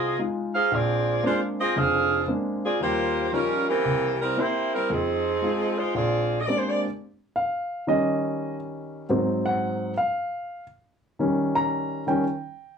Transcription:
Already playing: C2 C4 F4 G#4 D#5
0.19 G#3 D#4 F4
0.54 D#4 G#4 C5 F5
0.71 A#1 C4 F4 G#4 D5
1.23 G#3 A#3 C4 D4 F4 C5
1.60 C4 F4 G#4 D#5
1.76 F1 F2 D4 G#4 C5 F5
2.28 G#3 A#3 C4 D4
2.64 C4 F4 G#4 D5
2.80 D#2 G3 A#3 F4 G4 C5
3.33 F3 G3 C#4 D#4 F4 A#4
3.68 E3 A#3 C4 G4
3.85 C2
4.21 G3 C4 E4 A#4
4.37 A#3 C4 E4 G4 C5
4.74 G3 C4 E4 A#4
4.90 F2 F3 C4 D#4 G#4
5.42 G#3 D#4 F4
5.78 G#3 D#4 F4 C5
5.94 A#1 C4 F4 G#4 D5
6.41 D#5
6.46 G#3 A#3 C4 D4 G4 D5
6.58 C5
6.70 D5
7.36 F5
7.87 D#3 G3 C#4 D#5
9.09 G#2 F#3 C4
9.46 F#5
9.98 F5
11.19 D#3 G3 C#4
11.55 A#5
12.07 D#3 G3 C#4 G5

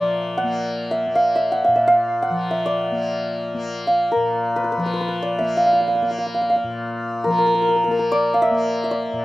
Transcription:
Already playing: A#2 F3 A#3 D5 E5
0.38 F#5
0.44 A#3
0.91 E5
1.07 A#3
1.15 F5
1.36 E5
1.52 F#5
1.64 A#2 F5
1.76 E5
1.88 F5
2.22 F#5
2.30 F3
2.51 E5
2.66 D5
2.92 A#3
3.54 A#3
3.87 F5
4.12 A#4
4.16 A#2
4.56 B4
4.64 B4
4.72 B4
4.77 F3 B4
4.86 B4
4.94 B4
5.01 B4
5.08 B4
5.22 D5
5.39 A#3 E5
5.57 F5
5.66 F5
5.73 F5
5.81 F5
5.88 F5
5.95 F5
6.02 A#3 F5
6.11 F5
6.18 F5
6.26 F5
6.34 F5
6.41 F5
6.50 F5
6.56 F5
6.64 A#2
7.24 F3 A#4
7.30 A#4
7.38 A#4
7.46 A#4
7.54 A#4
7.62 A#4
7.69 A#4
7.76 A#4
7.84 A#3 A#4
7.91 A#4
7.99 A#4
8.12 D5
8.34 F5
8.42 E5
8.51 A#3
8.84 E5
8.91 D5
9.13 A#2

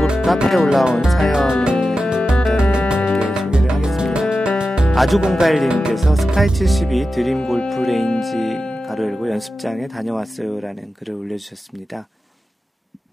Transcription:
Already playing: C3 G3 A3 C4 G4
0.09 A3, pandeiro, tamborim, shaker
0.24 G3 C4 D4, pandeiro, tamborim, shaker
0.41 C3 G3, pandeiro, tamborim, shaker, surdo
0.57 G3 C4 D4, pandeiro, shaker
0.71 E3 G3 C4 D4, pandeiro, tamborim, shaker
0.87 pandeiro, tamborim, shaker
1.03 G2 F3, pandeiro, shaker, surdo
1.19 G3 C4 D4, pandeiro, tamborim, shaker
1.34 B3, pandeiro, shaker
1.49 A3 C4 G4, pandeiro, shaker
1.66 F3 C4, pandeiro, tamborim, shaker, surdo
1.82 pandeiro, shaker
1.97 A3, pandeiro, tamborim
2.11 A3 C4 G4, pandeiro, shaker
2.28 C3 A3 B3 C4 G4, pandeiro, tamborim, shaker, surdo
2.45 A3, pandeiro, shaker
2.59 G3 A3 C4 G4, pandeiro, tamborim, shaker, surdo
2.73 G3 B3 D4, pandeiro, tamborim, shaker
2.91 G2, pandeiro, tamborim, shaker, surdo
3.07 G3 B3 D4, pandeiro, shaker
3.21 G3 B3 D4, pandeiro, tamborim
3.36 pandeiro, tamborim, shaker
3.53 D3 G3 B3 D4, pandeiro, shaker, surdo
3.69 G3 B3 D4, pandeiro, tamborim, shaker
3.84 E3, pandeiro, shaker
3.98 G3 C4 E4, pandeiro, shaker
4.16 C3 A3, pandeiro, tamborim, shaker, surdo
4.32 pandeiro, shaker
4.46 G3, pandeiro, tamborim
4.61 pandeiro, shaker
4.78 G2 E3 G3 C4 E4, pandeiro, tamborim, shaker, surdo
4.94 pandeiro, shaker
5.08 E3, pandeiro, tamborim
5.23 G3 C4 E4, pandeiro, tamborim, shaker
5.40 C3, pandeiro, tamborim, shaker, surdo
5.56 pandeiro, shaker
5.70 G3 C4 E4, pandeiro, tamborim
5.86 pandeiro, tamborim, shaker
6.03 G2, pandeiro, shaker, surdo
6.18 G3 C4 E4, pandeiro, tamborim, shaker
6.29 tamborim
6.33 pandeiro, shaker
6.39 surdo
6.48 pandeiro, shaker, surdo
6.63 C3 G3 C4, surdo
6.67 C4 E4

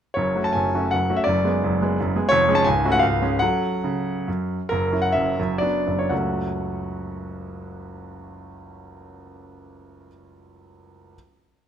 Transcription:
0.14 F#1 F#2 C#5
0.35 A3 C#4 F#4
0.44 A5
0.53 F#1 F#2 G#5
0.74 A3 C#4 F#4
0.91 F#1 F#2 F#5
1.10 A3 C#4 F#4
1.16 E5
1.24 F#1 F#2 D5
1.44 G#3 B3 G#4
1.63 F#1 F#2
1.82 G#3 B3 G#4
2.00 F#1 F#2
2.16 G#3 B3 G#4
2.29 F1 F2 C#5
2.48 G#3 C#4 G#4
2.55 A5
2.64 C#1 C#2 G#5
2.85 A3 C#4 F#4
2.92 F#5
2.99 C#1 C#2 F5
3.22 G#3 C#4 G#4
3.39 F#3 C#4 A4 F#5
3.84 C#3
4.28 F#2
4.69 F#1 F#2 A#4
4.92 F#3 C#4 E4
5.02 F#5
5.12 F#1 F#2 E5
5.39 F#1 F#2
5.58 F#3 B3 D4 D5
5.87 F#1 F#2
5.99 C#5
6.09 F#1 C#2 F#3 A3 C#4 F#4 F#5

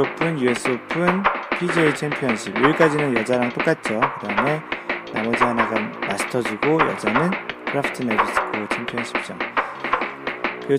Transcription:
Already playing: G#1
0.04 snare, closed hi-hat
0.21 snare, closed hi-hat
0.38 closed hi-hat
0.48 snare
0.56 G#1, kick, closed hi-hat
0.65 snare
0.73 closed hi-hat
0.91 snare, closed hi-hat
1.08 clap, snare, closed hi-hat
1.25 clap, closed hi-hat
1.35 snare
1.43 closed hi-hat
1.52 snare
1.60 D#2, closed hi-hat
1.69 snare
1.77 snare, closed hi-hat
1.86 snare
1.94 A#1, kick, closed hi-hat
2.12 snare, closed hi-hat
2.29 snare, closed hi-hat
2.47 kick, closed hi-hat
2.56 snare
2.64 clap, closed hi-hat
2.73 snare
2.81 clap, closed hi-hat
2.86 closed hi-hat
2.99 snare, closed hi-hat
3.16 A#1, snare, closed hi-hat
3.33 kick, closed hi-hat
3.42 snare
3.50 closed hi-hat
3.60 snare
3.68 closed hi-hat
3.85 A1, snare, closed hi-hat
4.03 clap, snare, closed hi-hat
4.20 B1, closed hi-hat
4.25 closed hi-hat
4.29 snare
4.37 clap, closed hi-hat
4.47 snare
4.55 closed hi-hat
4.72 A#1, kick, snare, closed hi-hat
4.89 snare, closed hi-hat
5.07 closed hi-hat
5.16 snare
5.24 kick, closed hi-hat
5.33 snare
5.41 clap, closed hi-hat
5.59 clap, snare, closed hi-hat
5.63 closed hi-hat
5.76 A#1, snare, closed hi-hat
5.93 closed hi-hat
6.02 snare
6.11 kick, closed hi-hat
6.20 snare
6.28 closed hi-hat
6.45 snare, closed hi-hat
6.63 snare, closed hi-hat
6.80 A#1, clap, closed hi-hat
6.89 snare
6.97 kick, closed hi-hat
7.02 closed hi-hat
7.07 snare
7.15 clap, closed hi-hat
7.32 snare, closed hi-hat
7.49 B1, kick, closed hi-hat
7.67 snare, closed hi-hat
7.84 snare, closed hi-hat
8.01 kick, closed hi-hat
8.11 snare
8.19 clap, closed hi-hat
8.28 snare
8.36 clap, closed hi-hat
8.41 closed hi-hat
8.53 snare, closed hi-hat
8.71 B1, snare, closed hi-hat
8.88 kick, closed hi-hat
8.97 snare
9.06 closed hi-hat
9.15 snare
9.23 closed hi-hat
9.40 A#1, snare, closed hi-hat
9.58 clap, snare, closed hi-hat
9.75 C#2, closed hi-hat
9.80 closed hi-hat
9.84 snare
9.92 clap, closed hi-hat
10.01 snare
10.10 closed hi-hat
10.27 B1, kick, snare, closed hi-hat
10.44 snare, closed hi-hat
10.62 closed hi-hat

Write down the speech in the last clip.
오픈, US 오픈, PGA 챔피언십. 여기까지는 여자랑 똑같죠. 그 다음에 나머지 하나가 마스터즈고 여자는 크래프트 네비스코 챔피언십이죠. 그